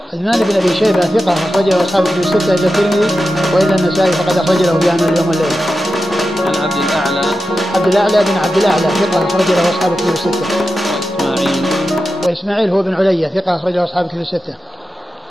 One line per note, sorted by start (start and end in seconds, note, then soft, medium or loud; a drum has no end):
0.32 5.81 D#3 medium
0.32 0.57 F#3 medium
0.32 5.81 F#3 medium
0.32 0.57 D#4 medium
0.32 0.58 F4 medium
0.32 11.32 A#4 medium
0.32 11.33 C#5 medium
0.32 0.58 C#5 medium
0.32 5.81 F5 medium
0.32 closed hi-hat medium
0.42 snare soft
0.42 high bongo medium
0.50 closed hi-hat medium
0.58 0.82 F#3 medium
0.58 0.83 D#4 medium
0.58 0.83 F4 medium
0.58 0.83 C#5 medium
0.58 snare soft
0.67 snare loud
0.67 closed hi-hat medium
0.67 high bongo medium
0.83 1.68 F#3 medium
0.83 1.69 D#4 medium
0.83 1.69 F4 medium
0.83 1.70 D#5 medium
0.83 closed hi-hat medium
0.94 high bongo medium
1.02 closed hi-hat medium
1.19 closed hi-hat medium
1.28 snare soft
1.28 high bongo medium
1.36 snare loud
1.36 closed hi-hat medium
1.54 closed hi-hat medium
1.54 high bongo medium
1.70 1.84 F#3 medium
1.70 1.85 D#4 medium
1.70 1.85 F4 medium
1.70 1.85 C#5 medium
1.70 closed hi-hat medium
1.70 open hi-hat medium
1.80 closed hi-hat soft
1.80 high bongo medium
1.88 closed hi-hat medium
1.97 2.10 F#3 medium
1.97 2.11 D#4 medium
1.97 2.11 F4 medium
1.97 2.11 C#5 loud
2.05 snare loud
2.05 closed hi-hat medium
2.05 high bongo medium
2.21 3.06 F#3 medium
2.21 3.07 D#4 medium
2.21 3.07 F4 medium
2.21 3.08 D#5 loud
2.21 closed hi-hat medium
2.32 high bongo medium
2.40 closed hi-hat medium
2.57 closed hi-hat medium
2.66 snare soft
2.66 high bongo medium
2.74 snare loud
2.74 closed hi-hat medium
2.92 closed hi-hat medium
2.92 high bongo medium
3.01 snare medium
3.08 3.33 F#3 medium
3.08 3.33 D#4 medium
3.08 3.33 F4 medium
3.08 3.34 C#5 medium
3.08 closed hi-hat medium
3.18 snare soft
3.18 high bongo medium
3.26 closed hi-hat medium
3.35 3.58 F#3 medium
3.35 3.59 D#4 medium
3.35 3.59 F4 medium
3.35 3.59 C#5 medium
3.35 snare medium
3.43 snare loud
3.43 closed hi-hat medium
3.43 high bongo medium
3.59 4.44 F#3 medium
3.59 4.45 D#4 medium
3.59 4.45 F4 medium
3.59 4.46 D#5 medium
3.59 closed hi-hat medium
3.69 high bongo medium
3.78 closed hi-hat medium
3.95 closed hi-hat medium
4.04 snare soft
4.04 high bongo medium
4.12 snare loud
4.12 closed hi-hat medium
4.30 closed hi-hat medium
4.30 high bongo medium
4.46 4.60 F#3 medium
4.46 4.61 D#4 medium
4.46 4.61 F4 medium
4.46 4.61 C#5 medium
4.46 closed hi-hat medium
4.46 open hi-hat medium
4.56 closed hi-hat soft
4.56 high bongo medium
4.64 closed hi-hat medium
4.72 4.86 F#3 medium
4.72 4.86 D#4 medium
4.72 4.87 F4 medium
4.72 4.87 C#5 loud
4.81 snare loud
4.81 closed hi-hat medium
4.81 high bongo medium
4.97 5.82 F#3 medium
4.97 5.83 D#4 medium
4.97 5.83 F4 medium
4.97 5.84 D#5 medium
4.97 closed hi-hat medium
5.08 high bongo medium
5.16 closed hi-hat medium
5.33 closed hi-hat medium
5.43 snare soft
5.43 high bongo medium
5.50 snare loud
5.50 closed hi-hat medium
5.59 snare medium
5.59 closed hi-hat medium
5.68 snare medium
5.68 closed hi-hat medium
5.68 high bongo medium
5.76 snare loud
5.76 closed hi-hat medium
5.84 11.33 F#3 medium
5.84 6.09 G#3 medium
5.84 6.09 F4 medium
5.84 6.09 F#4 medium
5.84 11.33 G#4 medium
5.84 6.10 A#4 medium
5.84 8.58 F5 medium
5.84 closed hi-hat medium
5.93 snare medium
5.93 high bongo medium
6.02 closed hi-hat medium
6.10 6.33 G#3 medium
6.10 6.35 F4 medium
6.10 6.35 F#4 medium
6.10 6.35 A#4 medium
6.10 snare medium
6.19 snare loud
6.19 closed hi-hat medium
6.19 high bongo medium
6.35 7.20 G#3 medium
6.35 7.21 F4 medium
6.35 7.21 F#4 medium
6.35 closed hi-hat medium
6.39 7.22 C#5 medium
6.47 high bongo medium
6.54 closed hi-hat medium
6.71 closed hi-hat medium
6.80 snare soft
6.80 high bongo medium
6.88 snare loud
6.88 closed hi-hat medium
7.05 closed hi-hat medium
7.05 high bongo medium
7.22 7.36 G#3 medium
7.22 7.36 F4 medium
7.22 7.37 F#4 medium
7.22 7.37 A#4 medium
7.22 closed hi-hat medium
7.22 open hi-hat medium
7.32 closed hi-hat soft
7.32 high bongo medium
7.40 closed hi-hat medium
7.48 7.62 G#3 medium
7.48 7.62 F4 medium
7.48 7.63 F#4 medium
7.48 7.63 A#4 loud
7.57 snare loud
7.57 closed hi-hat medium
7.57 high bongo medium
7.73 8.58 G#3 medium
7.73 8.59 F4 medium
7.73 8.59 F#4 medium
7.73 8.60 C#5 medium
7.73 closed hi-hat medium
7.84 high bongo medium
7.92 closed hi-hat medium
8.09 closed hi-hat medium
8.18 snare soft
8.18 high bongo medium
8.26 snare loud
8.26 closed hi-hat medium
8.44 closed hi-hat medium
8.44 high bongo medium
8.53 snare medium
8.60 8.85 G#3 medium
8.60 8.85 F4 medium
8.60 8.85 F#4 medium
8.60 8.86 A#4 medium
8.60 closed hi-hat medium
8.69 snare medium
8.69 high bongo medium
8.78 closed hi-hat medium
8.86 9.09 G#3 medium
8.86 9.10 F4 medium
8.86 9.11 F#4 medium
8.86 9.11 A#4 medium
8.86 snare soft
8.95 snare loud
8.95 closed hi-hat medium
8.95 high bongo medium
9.11 9.96 G#3 medium
9.11 9.96 F4 medium
9.11 9.97 F#4 medium
9.11 9.98 C#5 medium
9.11 closed hi-hat medium
9.21 high bongo medium
9.29 closed hi-hat medium
9.39 snare medium
9.39 closed hi-hat medium
9.46 snare medium
9.46 closed hi-hat medium
9.55 snare loud
9.55 closed hi-hat medium
9.55 high bongo medium
9.64 snare loud
9.64 closed hi-hat medium
9.81 closed hi-hat medium
9.81 high bongo medium
9.98 10.12 G#3 medium
9.98 10.12 F4 medium
9.98 10.13 F#4 medium
9.98 10.13 A#4 medium
9.98 closed hi-hat medium
9.98 open hi-hat medium
10.08 closed hi-hat soft
10.08 high bongo medium
10.16 closed hi-hat medium
10.24 10.38 G#3 medium
10.24 10.38 F4 medium
10.24 10.38 F#4 medium
10.24 10.39 A#4 loud
10.33 closed hi-hat medium
10.33 high bongo medium
10.43 snare soft
10.48 11.17 G#3 medium
10.48 11.17 F4 medium
10.48 11.18 F#4 medium
10.48 11.19 C#5 medium
10.48 snare loud
10.48 closed hi-hat medium
10.60 high bongo medium
10.67 closed hi-hat medium
10.77 snare loud
10.77 closed hi-hat medium
10.85 snare loud
10.85 closed hi-hat medium
10.94 high bongo medium
11.02 closed hi-hat medium
11.18 11.34 G#3 medium
11.18 11.35 F4 medium
11.18 11.35 F#4 medium
11.18 11.35 A#4 medium
11.18 closed hi-hat medium
11.18 high bongo medium
11.36 12.26 D#3 medium
11.36 11.60 F#3 medium
11.36 12.26 F#3 medium
11.36 11.61 D#4 medium
11.36 11.61 F4 medium
11.36 12.26 A#4 medium
11.36 12.26 C#5 medium
11.36 11.61 C#5 medium
11.36 12.26 F5 medium
11.36 closed hi-hat medium
11.46 snare medium
11.46 high bongo medium
11.54 closed hi-hat medium
11.62 11.85 F#3 medium
11.62 11.86 D#4 medium
11.62 11.87 F4 medium
11.62 11.87 C#5 medium
11.62 snare medium
11.71 snare loud
11.71 closed hi-hat medium
11.71 high bongo medium
11.87 12.26 F#3 medium
11.87 12.26 D#4 medium
11.87 12.26 F4 medium
11.87 12.26 D#5 medium
11.87 closed hi-hat medium
11.98 high bongo medium
12.06 closed hi-hat medium
12.23 closed hi-hat medium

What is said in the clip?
عثمان بن أبي شيبة ثقة أخرج له أصحاب الكتب الستة إلا الترمذي وإلا النسائي فقد أخرج له في عمل اليوم والليلة عن عبد الأعلى. عبد الأعلى بن عبد الأعلى ثقة أخرج له أصحاب الكتب الستة. وإسماعيل. وإسماعيل هو بن عليا ثقة أخرج له أصحاب الكتب الستة.